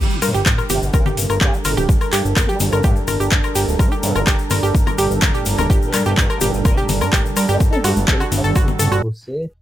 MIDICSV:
0, 0, Header, 1, 5, 480
1, 0, Start_track
1, 0, Key_signature, -2, "minor"
1, 0, Tempo, 476190
1, 1904, Time_signature, 4, 2, 24, 8
1, 9097, End_track
2, 0, Start_track
2, 0, Title_t, "Synth arpeggio sound"
2, 0, Program_c, 0, 84
2, 223, Note_on_c, 0, 70, 77
2, 278, Note_off_c, 0, 70, 0
2, 348, Note_on_c, 0, 67, 82
2, 399, Note_off_c, 0, 67, 0
2, 588, Note_on_c, 0, 70, 77
2, 639, Note_off_c, 0, 70, 0
2, 704, Note_on_c, 0, 67, 77
2, 759, Note_off_c, 0, 67, 0
2, 943, Note_on_c, 0, 70, 85
2, 998, Note_off_c, 0, 70, 0
2, 1069, Note_on_c, 0, 67, 77
2, 1119, Note_off_c, 0, 67, 0
2, 1309, Note_on_c, 0, 70, 75
2, 1359, Note_off_c, 0, 70, 0
2, 1423, Note_on_c, 0, 67, 86
2, 1478, Note_off_c, 0, 67, 0
2, 1664, Note_on_c, 0, 70, 75
2, 1718, Note_off_c, 0, 70, 0
2, 1787, Note_on_c, 0, 67, 79
2, 1838, Note_off_c, 0, 67, 0
2, 2028, Note_on_c, 0, 70, 77
2, 2079, Note_off_c, 0, 70, 0
2, 2143, Note_on_c, 0, 67, 80
2, 2198, Note_off_c, 0, 67, 0
2, 2383, Note_on_c, 0, 70, 81
2, 2438, Note_off_c, 0, 70, 0
2, 2508, Note_on_c, 0, 67, 79
2, 2559, Note_off_c, 0, 67, 0
2, 2748, Note_on_c, 0, 70, 78
2, 2799, Note_off_c, 0, 70, 0
2, 2862, Note_on_c, 0, 67, 83
2, 2918, Note_off_c, 0, 67, 0
2, 3103, Note_on_c, 0, 70, 81
2, 3158, Note_off_c, 0, 70, 0
2, 3227, Note_on_c, 0, 67, 75
2, 3279, Note_off_c, 0, 67, 0
2, 3467, Note_on_c, 0, 70, 78
2, 3518, Note_off_c, 0, 70, 0
2, 3583, Note_on_c, 0, 67, 75
2, 3638, Note_off_c, 0, 67, 0
2, 3823, Note_on_c, 0, 70, 78
2, 3878, Note_off_c, 0, 70, 0
2, 3949, Note_on_c, 0, 67, 74
2, 3999, Note_off_c, 0, 67, 0
2, 4189, Note_on_c, 0, 70, 81
2, 4239, Note_off_c, 0, 70, 0
2, 4303, Note_on_c, 0, 67, 84
2, 4358, Note_off_c, 0, 67, 0
2, 4543, Note_on_c, 0, 70, 80
2, 4598, Note_off_c, 0, 70, 0
2, 4668, Note_on_c, 0, 67, 78
2, 4719, Note_off_c, 0, 67, 0
2, 4908, Note_on_c, 0, 70, 75
2, 4959, Note_off_c, 0, 70, 0
2, 5022, Note_on_c, 0, 67, 81
2, 5078, Note_off_c, 0, 67, 0
2, 5264, Note_on_c, 0, 70, 87
2, 5318, Note_off_c, 0, 70, 0
2, 5388, Note_on_c, 0, 67, 77
2, 5439, Note_off_c, 0, 67, 0
2, 5629, Note_on_c, 0, 70, 79
2, 5679, Note_off_c, 0, 70, 0
2, 5745, Note_on_c, 0, 67, 81
2, 5799, Note_off_c, 0, 67, 0
2, 5985, Note_on_c, 0, 70, 76
2, 6039, Note_off_c, 0, 70, 0
2, 6109, Note_on_c, 0, 67, 80
2, 6159, Note_off_c, 0, 67, 0
2, 6349, Note_on_c, 0, 70, 79
2, 6399, Note_off_c, 0, 70, 0
2, 6464, Note_on_c, 0, 67, 77
2, 6519, Note_off_c, 0, 67, 0
2, 6704, Note_on_c, 0, 70, 84
2, 6759, Note_off_c, 0, 70, 0
2, 6830, Note_on_c, 0, 67, 75
2, 6880, Note_off_c, 0, 67, 0
2, 7071, Note_on_c, 0, 70, 75
2, 7120, Note_off_c, 0, 70, 0
2, 7185, Note_on_c, 0, 67, 86
2, 7239, Note_off_c, 0, 67, 0
2, 7424, Note_on_c, 0, 70, 74
2, 7479, Note_off_c, 0, 70, 0
2, 7549, Note_on_c, 0, 67, 80
2, 7599, Note_off_c, 0, 67, 0
2, 7789, Note_on_c, 0, 69, 76
2, 7839, Note_off_c, 0, 69, 0
2, 7904, Note_on_c, 0, 66, 76
2, 7959, Note_off_c, 0, 66, 0
2, 8144, Note_on_c, 0, 69, 86
2, 8199, Note_off_c, 0, 69, 0
2, 8268, Note_on_c, 0, 66, 76
2, 8319, Note_off_c, 0, 66, 0
2, 8509, Note_on_c, 0, 69, 75
2, 8559, Note_off_c, 0, 69, 0
2, 8624, Note_on_c, 0, 66, 83
2, 8678, Note_off_c, 0, 66, 0
2, 8863, Note_on_c, 0, 69, 79
2, 8918, Note_off_c, 0, 69, 0
2, 8988, Note_on_c, 0, 66, 74
2, 9039, Note_off_c, 0, 66, 0
2, 9097, End_track
3, 0, Start_track
3, 0, Title_t, "Analog synth pad"
3, 0, Program_c, 1, 89
3, 0, Note_on_c, 1, 55, 84
3, 0, Note_on_c, 1, 62, 80
3, 0, Note_on_c, 1, 69, 77
3, 0, Note_on_c, 1, 70, 89
3, 7623, Note_off_c, 1, 69, 0
3, 7623, Note_off_c, 1, 70, 0
3, 7663, Note_on_c, 1, 69, 97
3, 7664, Note_on_c, 1, 66, 78
3, 9097, Note_off_c, 1, 55, 0
3, 9097, Note_off_c, 1, 62, 0
3, 9097, Note_off_c, 1, 66, 0
3, 9097, Note_off_c, 1, 69, 0
3, 9097, End_track
4, 0, Start_track
4, 0, Title_t, "Analog synth bass"
4, 0, Program_c, 2, 38
4, 223, Note_on_c, 2, 43, 93
4, 319, Note_off_c, 2, 43, 0
4, 348, Note_on_c, 2, 31, 85
4, 437, Note_off_c, 2, 31, 0
4, 464, Note_on_c, 2, 31, 99
4, 559, Note_off_c, 2, 31, 0
4, 704, Note_on_c, 2, 31, 96
4, 800, Note_off_c, 2, 31, 0
4, 829, Note_on_c, 2, 31, 82
4, 917, Note_off_c, 2, 31, 0
4, 944, Note_on_c, 2, 31, 105
4, 1039, Note_off_c, 2, 31, 0
4, 1184, Note_on_c, 2, 31, 96
4, 1280, Note_off_c, 2, 31, 0
4, 1308, Note_on_c, 2, 31, 81
4, 1397, Note_off_c, 2, 31, 0
4, 1423, Note_on_c, 2, 31, 104
4, 1519, Note_off_c, 2, 31, 0
4, 1664, Note_on_c, 2, 31, 98
4, 1760, Note_off_c, 2, 31, 0
4, 1789, Note_on_c, 2, 26, 85
4, 1877, Note_off_c, 2, 26, 0
4, 1903, Note_on_c, 2, 31, 103
4, 1999, Note_off_c, 2, 31, 0
4, 2144, Note_on_c, 2, 43, 93
4, 2239, Note_off_c, 2, 43, 0
4, 2269, Note_on_c, 2, 31, 85
4, 2357, Note_off_c, 2, 31, 0
4, 2383, Note_on_c, 2, 31, 104
4, 2479, Note_off_c, 2, 31, 0
4, 2624, Note_on_c, 2, 31, 95
4, 2720, Note_off_c, 2, 31, 0
4, 2749, Note_on_c, 2, 31, 83
4, 2837, Note_off_c, 2, 31, 0
4, 2864, Note_on_c, 2, 31, 107
4, 2959, Note_off_c, 2, 31, 0
4, 3103, Note_on_c, 2, 31, 98
4, 3199, Note_off_c, 2, 31, 0
4, 3228, Note_on_c, 2, 31, 82
4, 3317, Note_off_c, 2, 31, 0
4, 3344, Note_on_c, 2, 31, 109
4, 3440, Note_off_c, 2, 31, 0
4, 3584, Note_on_c, 2, 31, 98
4, 3680, Note_off_c, 2, 31, 0
4, 3709, Note_on_c, 2, 26, 85
4, 3797, Note_off_c, 2, 26, 0
4, 3824, Note_on_c, 2, 31, 99
4, 3919, Note_off_c, 2, 31, 0
4, 4063, Note_on_c, 2, 43, 93
4, 4159, Note_off_c, 2, 43, 0
4, 4188, Note_on_c, 2, 31, 90
4, 4277, Note_off_c, 2, 31, 0
4, 4304, Note_on_c, 2, 31, 98
4, 4400, Note_off_c, 2, 31, 0
4, 4544, Note_on_c, 2, 31, 93
4, 4639, Note_off_c, 2, 31, 0
4, 4669, Note_on_c, 2, 31, 80
4, 4757, Note_off_c, 2, 31, 0
4, 4783, Note_on_c, 2, 31, 103
4, 4879, Note_off_c, 2, 31, 0
4, 5024, Note_on_c, 2, 31, 101
4, 5120, Note_off_c, 2, 31, 0
4, 5148, Note_on_c, 2, 31, 81
4, 5237, Note_off_c, 2, 31, 0
4, 5264, Note_on_c, 2, 31, 104
4, 5360, Note_off_c, 2, 31, 0
4, 5503, Note_on_c, 2, 31, 100
4, 5599, Note_off_c, 2, 31, 0
4, 5629, Note_on_c, 2, 26, 89
4, 5717, Note_off_c, 2, 26, 0
4, 5744, Note_on_c, 2, 31, 98
4, 5840, Note_off_c, 2, 31, 0
4, 5984, Note_on_c, 2, 43, 94
4, 6080, Note_off_c, 2, 43, 0
4, 6109, Note_on_c, 2, 31, 91
4, 6197, Note_off_c, 2, 31, 0
4, 6224, Note_on_c, 2, 31, 100
4, 6320, Note_off_c, 2, 31, 0
4, 6464, Note_on_c, 2, 31, 96
4, 6560, Note_off_c, 2, 31, 0
4, 6589, Note_on_c, 2, 31, 83
4, 6677, Note_off_c, 2, 31, 0
4, 6705, Note_on_c, 2, 31, 106
4, 6800, Note_off_c, 2, 31, 0
4, 6944, Note_on_c, 2, 31, 95
4, 7069, Note_on_c, 2, 43, 82
4, 7084, Note_off_c, 2, 31, 0
4, 7157, Note_off_c, 2, 43, 0
4, 7185, Note_on_c, 2, 31, 106
4, 7280, Note_off_c, 2, 31, 0
4, 7424, Note_on_c, 2, 43, 94
4, 7520, Note_off_c, 2, 43, 0
4, 7550, Note_on_c, 2, 31, 84
4, 7637, Note_off_c, 2, 31, 0
4, 7664, Note_on_c, 2, 31, 106
4, 7760, Note_off_c, 2, 31, 0
4, 7904, Note_on_c, 2, 43, 91
4, 8000, Note_off_c, 2, 43, 0
4, 8029, Note_on_c, 2, 31, 87
4, 8117, Note_off_c, 2, 31, 0
4, 8144, Note_on_c, 2, 31, 99
4, 8240, Note_off_c, 2, 31, 0
4, 8384, Note_on_c, 2, 31, 91
4, 8480, Note_off_c, 2, 31, 0
4, 8509, Note_on_c, 2, 31, 81
4, 8597, Note_off_c, 2, 31, 0
4, 8624, Note_on_c, 2, 31, 106
4, 8720, Note_off_c, 2, 31, 0
4, 8864, Note_on_c, 2, 31, 97
4, 8960, Note_off_c, 2, 31, 0
4, 8989, Note_on_c, 2, 31, 83
4, 9077, Note_off_c, 2, 31, 0
4, 9097, End_track
5, 0, Start_track
5, 0, Title_t, "Drums"
5, 104, Note_on_c, 9, 82, 25
5, 205, Note_off_c, 9, 82, 0
5, 223, Note_on_c, 9, 82, 90
5, 224, Note_on_c, 9, 46, 109
5, 224, Note_on_c, 9, 77, 53
5, 324, Note_off_c, 9, 82, 0
5, 325, Note_off_c, 9, 46, 0
5, 325, Note_off_c, 9, 77, 0
5, 346, Note_on_c, 9, 82, 40
5, 447, Note_off_c, 9, 82, 0
5, 463, Note_on_c, 9, 39, 126
5, 463, Note_on_c, 9, 82, 51
5, 464, Note_on_c, 9, 36, 111
5, 564, Note_off_c, 9, 36, 0
5, 564, Note_off_c, 9, 39, 0
5, 564, Note_off_c, 9, 82, 0
5, 588, Note_on_c, 9, 77, 50
5, 591, Note_on_c, 9, 82, 30
5, 689, Note_off_c, 9, 77, 0
5, 691, Note_off_c, 9, 82, 0
5, 702, Note_on_c, 9, 82, 102
5, 703, Note_on_c, 9, 46, 111
5, 703, Note_on_c, 9, 64, 87
5, 803, Note_off_c, 9, 82, 0
5, 804, Note_off_c, 9, 46, 0
5, 804, Note_off_c, 9, 64, 0
5, 829, Note_on_c, 9, 82, 41
5, 930, Note_off_c, 9, 82, 0
5, 943, Note_on_c, 9, 77, 52
5, 943, Note_on_c, 9, 82, 58
5, 944, Note_on_c, 9, 36, 120
5, 1044, Note_off_c, 9, 36, 0
5, 1044, Note_off_c, 9, 77, 0
5, 1044, Note_off_c, 9, 82, 0
5, 1067, Note_on_c, 9, 64, 90
5, 1074, Note_on_c, 9, 82, 25
5, 1168, Note_off_c, 9, 64, 0
5, 1175, Note_off_c, 9, 82, 0
5, 1183, Note_on_c, 9, 46, 100
5, 1193, Note_on_c, 9, 82, 96
5, 1283, Note_off_c, 9, 46, 0
5, 1293, Note_off_c, 9, 82, 0
5, 1307, Note_on_c, 9, 77, 51
5, 1309, Note_on_c, 9, 82, 39
5, 1408, Note_off_c, 9, 77, 0
5, 1410, Note_off_c, 9, 82, 0
5, 1422, Note_on_c, 9, 39, 123
5, 1422, Note_on_c, 9, 82, 51
5, 1424, Note_on_c, 9, 36, 122
5, 1523, Note_off_c, 9, 39, 0
5, 1523, Note_off_c, 9, 82, 0
5, 1524, Note_off_c, 9, 36, 0
5, 1550, Note_on_c, 9, 82, 27
5, 1651, Note_off_c, 9, 82, 0
5, 1660, Note_on_c, 9, 82, 86
5, 1662, Note_on_c, 9, 46, 106
5, 1662, Note_on_c, 9, 77, 52
5, 1761, Note_off_c, 9, 82, 0
5, 1763, Note_off_c, 9, 46, 0
5, 1763, Note_off_c, 9, 77, 0
5, 1787, Note_on_c, 9, 64, 83
5, 1791, Note_on_c, 9, 82, 42
5, 1888, Note_off_c, 9, 64, 0
5, 1892, Note_off_c, 9, 82, 0
5, 1904, Note_on_c, 9, 36, 127
5, 1911, Note_on_c, 9, 82, 55
5, 2004, Note_off_c, 9, 36, 0
5, 2012, Note_off_c, 9, 82, 0
5, 2025, Note_on_c, 9, 82, 26
5, 2027, Note_on_c, 9, 77, 51
5, 2126, Note_off_c, 9, 82, 0
5, 2128, Note_off_c, 9, 77, 0
5, 2144, Note_on_c, 9, 39, 67
5, 2144, Note_on_c, 9, 46, 111
5, 2147, Note_on_c, 9, 82, 95
5, 2244, Note_off_c, 9, 39, 0
5, 2244, Note_off_c, 9, 46, 0
5, 2248, Note_off_c, 9, 82, 0
5, 2271, Note_on_c, 9, 82, 44
5, 2372, Note_off_c, 9, 82, 0
5, 2384, Note_on_c, 9, 36, 117
5, 2384, Note_on_c, 9, 39, 120
5, 2384, Note_on_c, 9, 77, 50
5, 2390, Note_on_c, 9, 82, 58
5, 2484, Note_off_c, 9, 36, 0
5, 2485, Note_off_c, 9, 39, 0
5, 2485, Note_off_c, 9, 77, 0
5, 2491, Note_off_c, 9, 82, 0
5, 2511, Note_on_c, 9, 82, 30
5, 2611, Note_off_c, 9, 82, 0
5, 2619, Note_on_c, 9, 82, 104
5, 2623, Note_on_c, 9, 46, 109
5, 2623, Note_on_c, 9, 64, 83
5, 2720, Note_off_c, 9, 82, 0
5, 2724, Note_off_c, 9, 46, 0
5, 2724, Note_off_c, 9, 64, 0
5, 2744, Note_on_c, 9, 82, 38
5, 2748, Note_on_c, 9, 77, 52
5, 2845, Note_off_c, 9, 82, 0
5, 2849, Note_off_c, 9, 77, 0
5, 2857, Note_on_c, 9, 82, 53
5, 2864, Note_on_c, 9, 36, 127
5, 2958, Note_off_c, 9, 82, 0
5, 2965, Note_off_c, 9, 36, 0
5, 2984, Note_on_c, 9, 82, 27
5, 3084, Note_off_c, 9, 82, 0
5, 3101, Note_on_c, 9, 82, 98
5, 3103, Note_on_c, 9, 46, 100
5, 3103, Note_on_c, 9, 64, 77
5, 3103, Note_on_c, 9, 77, 50
5, 3202, Note_off_c, 9, 82, 0
5, 3204, Note_off_c, 9, 46, 0
5, 3204, Note_off_c, 9, 64, 0
5, 3204, Note_off_c, 9, 77, 0
5, 3231, Note_on_c, 9, 82, 44
5, 3332, Note_off_c, 9, 82, 0
5, 3335, Note_on_c, 9, 82, 51
5, 3343, Note_on_c, 9, 39, 125
5, 3344, Note_on_c, 9, 36, 117
5, 3436, Note_off_c, 9, 82, 0
5, 3443, Note_off_c, 9, 39, 0
5, 3445, Note_off_c, 9, 36, 0
5, 3464, Note_on_c, 9, 82, 30
5, 3468, Note_on_c, 9, 77, 52
5, 3565, Note_off_c, 9, 82, 0
5, 3569, Note_off_c, 9, 77, 0
5, 3581, Note_on_c, 9, 82, 91
5, 3583, Note_on_c, 9, 46, 108
5, 3682, Note_off_c, 9, 82, 0
5, 3684, Note_off_c, 9, 46, 0
5, 3712, Note_on_c, 9, 82, 45
5, 3813, Note_off_c, 9, 82, 0
5, 3824, Note_on_c, 9, 36, 125
5, 3824, Note_on_c, 9, 77, 50
5, 3829, Note_on_c, 9, 82, 55
5, 3924, Note_off_c, 9, 36, 0
5, 3925, Note_off_c, 9, 77, 0
5, 3930, Note_off_c, 9, 82, 0
5, 3948, Note_on_c, 9, 82, 26
5, 4049, Note_off_c, 9, 82, 0
5, 4064, Note_on_c, 9, 46, 116
5, 4064, Note_on_c, 9, 82, 106
5, 4164, Note_off_c, 9, 46, 0
5, 4165, Note_off_c, 9, 82, 0
5, 4189, Note_on_c, 9, 77, 49
5, 4190, Note_on_c, 9, 82, 40
5, 4290, Note_off_c, 9, 77, 0
5, 4291, Note_off_c, 9, 82, 0
5, 4304, Note_on_c, 9, 36, 116
5, 4304, Note_on_c, 9, 39, 125
5, 4307, Note_on_c, 9, 82, 58
5, 4404, Note_off_c, 9, 36, 0
5, 4404, Note_off_c, 9, 39, 0
5, 4408, Note_off_c, 9, 82, 0
5, 4424, Note_on_c, 9, 82, 30
5, 4524, Note_off_c, 9, 82, 0
5, 4537, Note_on_c, 9, 82, 93
5, 4544, Note_on_c, 9, 46, 115
5, 4544, Note_on_c, 9, 64, 81
5, 4544, Note_on_c, 9, 77, 54
5, 4638, Note_off_c, 9, 82, 0
5, 4645, Note_off_c, 9, 46, 0
5, 4645, Note_off_c, 9, 64, 0
5, 4645, Note_off_c, 9, 77, 0
5, 4672, Note_on_c, 9, 82, 38
5, 4772, Note_off_c, 9, 82, 0
5, 4783, Note_on_c, 9, 36, 125
5, 4790, Note_on_c, 9, 82, 60
5, 4884, Note_off_c, 9, 36, 0
5, 4891, Note_off_c, 9, 82, 0
5, 4909, Note_on_c, 9, 64, 87
5, 4909, Note_on_c, 9, 77, 51
5, 4910, Note_on_c, 9, 82, 27
5, 5010, Note_off_c, 9, 64, 0
5, 5010, Note_off_c, 9, 77, 0
5, 5011, Note_off_c, 9, 82, 0
5, 5023, Note_on_c, 9, 82, 97
5, 5024, Note_on_c, 9, 46, 108
5, 5124, Note_off_c, 9, 82, 0
5, 5125, Note_off_c, 9, 46, 0
5, 5152, Note_on_c, 9, 82, 45
5, 5253, Note_off_c, 9, 82, 0
5, 5256, Note_on_c, 9, 82, 61
5, 5264, Note_on_c, 9, 36, 121
5, 5264, Note_on_c, 9, 39, 125
5, 5264, Note_on_c, 9, 77, 54
5, 5357, Note_off_c, 9, 82, 0
5, 5364, Note_off_c, 9, 36, 0
5, 5365, Note_off_c, 9, 39, 0
5, 5365, Note_off_c, 9, 77, 0
5, 5388, Note_on_c, 9, 82, 27
5, 5489, Note_off_c, 9, 82, 0
5, 5497, Note_on_c, 9, 82, 100
5, 5504, Note_on_c, 9, 46, 115
5, 5598, Note_off_c, 9, 82, 0
5, 5605, Note_off_c, 9, 46, 0
5, 5627, Note_on_c, 9, 82, 41
5, 5629, Note_on_c, 9, 64, 75
5, 5629, Note_on_c, 9, 77, 51
5, 5728, Note_off_c, 9, 82, 0
5, 5730, Note_off_c, 9, 64, 0
5, 5730, Note_off_c, 9, 77, 0
5, 5744, Note_on_c, 9, 36, 126
5, 5750, Note_on_c, 9, 82, 51
5, 5845, Note_off_c, 9, 36, 0
5, 5850, Note_off_c, 9, 82, 0
5, 5869, Note_on_c, 9, 82, 29
5, 5970, Note_off_c, 9, 82, 0
5, 5982, Note_on_c, 9, 82, 100
5, 5984, Note_on_c, 9, 39, 64
5, 5984, Note_on_c, 9, 46, 111
5, 5984, Note_on_c, 9, 77, 57
5, 6083, Note_off_c, 9, 82, 0
5, 6085, Note_off_c, 9, 39, 0
5, 6085, Note_off_c, 9, 46, 0
5, 6085, Note_off_c, 9, 77, 0
5, 6104, Note_on_c, 9, 82, 41
5, 6204, Note_off_c, 9, 82, 0
5, 6224, Note_on_c, 9, 36, 117
5, 6224, Note_on_c, 9, 39, 124
5, 6229, Note_on_c, 9, 82, 49
5, 6325, Note_off_c, 9, 36, 0
5, 6325, Note_off_c, 9, 39, 0
5, 6329, Note_off_c, 9, 82, 0
5, 6349, Note_on_c, 9, 77, 54
5, 6352, Note_on_c, 9, 82, 28
5, 6450, Note_off_c, 9, 77, 0
5, 6453, Note_off_c, 9, 82, 0
5, 6459, Note_on_c, 9, 82, 101
5, 6464, Note_on_c, 9, 46, 117
5, 6464, Note_on_c, 9, 64, 85
5, 6560, Note_off_c, 9, 82, 0
5, 6565, Note_off_c, 9, 46, 0
5, 6565, Note_off_c, 9, 64, 0
5, 6592, Note_on_c, 9, 82, 41
5, 6693, Note_off_c, 9, 82, 0
5, 6704, Note_on_c, 9, 36, 127
5, 6704, Note_on_c, 9, 77, 55
5, 6704, Note_on_c, 9, 82, 61
5, 6805, Note_off_c, 9, 36, 0
5, 6805, Note_off_c, 9, 77, 0
5, 6805, Note_off_c, 9, 82, 0
5, 6830, Note_on_c, 9, 82, 30
5, 6931, Note_off_c, 9, 82, 0
5, 6943, Note_on_c, 9, 82, 89
5, 6944, Note_on_c, 9, 46, 104
5, 6944, Note_on_c, 9, 64, 74
5, 7044, Note_off_c, 9, 82, 0
5, 7045, Note_off_c, 9, 46, 0
5, 7045, Note_off_c, 9, 64, 0
5, 7067, Note_on_c, 9, 82, 45
5, 7069, Note_on_c, 9, 77, 54
5, 7168, Note_off_c, 9, 82, 0
5, 7170, Note_off_c, 9, 77, 0
5, 7185, Note_on_c, 9, 36, 117
5, 7185, Note_on_c, 9, 39, 125
5, 7194, Note_on_c, 9, 82, 50
5, 7285, Note_off_c, 9, 36, 0
5, 7285, Note_off_c, 9, 39, 0
5, 7294, Note_off_c, 9, 82, 0
5, 7315, Note_on_c, 9, 82, 31
5, 7416, Note_off_c, 9, 82, 0
5, 7422, Note_on_c, 9, 82, 101
5, 7426, Note_on_c, 9, 46, 112
5, 7426, Note_on_c, 9, 77, 56
5, 7523, Note_off_c, 9, 82, 0
5, 7526, Note_off_c, 9, 46, 0
5, 7526, Note_off_c, 9, 77, 0
5, 7544, Note_on_c, 9, 82, 42
5, 7645, Note_off_c, 9, 82, 0
5, 7664, Note_on_c, 9, 36, 117
5, 7664, Note_on_c, 9, 82, 56
5, 7765, Note_off_c, 9, 36, 0
5, 7765, Note_off_c, 9, 82, 0
5, 7790, Note_on_c, 9, 82, 27
5, 7891, Note_off_c, 9, 82, 0
5, 7905, Note_on_c, 9, 46, 111
5, 7905, Note_on_c, 9, 77, 55
5, 7910, Note_on_c, 9, 82, 96
5, 8006, Note_off_c, 9, 46, 0
5, 8006, Note_off_c, 9, 77, 0
5, 8011, Note_off_c, 9, 82, 0
5, 8029, Note_on_c, 9, 82, 42
5, 8130, Note_off_c, 9, 82, 0
5, 8144, Note_on_c, 9, 36, 119
5, 8145, Note_on_c, 9, 39, 121
5, 8147, Note_on_c, 9, 82, 55
5, 8245, Note_off_c, 9, 36, 0
5, 8246, Note_off_c, 9, 39, 0
5, 8247, Note_off_c, 9, 82, 0
5, 8270, Note_on_c, 9, 77, 56
5, 8272, Note_on_c, 9, 82, 27
5, 8371, Note_off_c, 9, 77, 0
5, 8372, Note_off_c, 9, 82, 0
5, 8385, Note_on_c, 9, 46, 112
5, 8385, Note_on_c, 9, 64, 85
5, 8388, Note_on_c, 9, 82, 96
5, 8486, Note_off_c, 9, 46, 0
5, 8486, Note_off_c, 9, 64, 0
5, 8489, Note_off_c, 9, 82, 0
5, 8509, Note_on_c, 9, 82, 39
5, 8610, Note_off_c, 9, 82, 0
5, 8623, Note_on_c, 9, 82, 56
5, 8625, Note_on_c, 9, 36, 118
5, 8625, Note_on_c, 9, 77, 56
5, 8724, Note_off_c, 9, 82, 0
5, 8725, Note_off_c, 9, 36, 0
5, 8726, Note_off_c, 9, 77, 0
5, 8748, Note_on_c, 9, 82, 30
5, 8750, Note_on_c, 9, 64, 92
5, 8849, Note_off_c, 9, 82, 0
5, 8850, Note_off_c, 9, 64, 0
5, 8865, Note_on_c, 9, 46, 101
5, 8865, Note_on_c, 9, 82, 95
5, 8965, Note_off_c, 9, 46, 0
5, 8966, Note_off_c, 9, 82, 0
5, 8989, Note_on_c, 9, 77, 56
5, 8993, Note_on_c, 9, 82, 42
5, 9090, Note_off_c, 9, 77, 0
5, 9094, Note_off_c, 9, 82, 0
5, 9097, End_track
0, 0, End_of_file